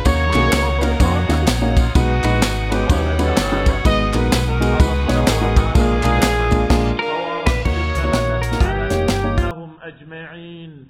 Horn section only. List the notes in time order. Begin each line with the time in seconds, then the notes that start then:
0.05 F#4 A#4 C#5
0.82 A#4
1.00 A#3 C#4 F#4
1.77 F4
1.96 D#4 F#4
2.72 B3 C#4 G4
3.20 C#4 F#4 A4
3.68 C#5
3.86 F#4 B4 D#5
4.14 B4
4.33 B4
4.47 D#4 F#4 A#4
4.79 D#4 F#4 B4
5.18 B3 D#4 G#4
5.57 F#4
5.76 D4 F4 G#4
7.00 D4 F4 A#4
7.48 B4
7.66 F#4 A#4 C#5
8.42 A#4
8.61 A#3 C#4 G4
9.38 F4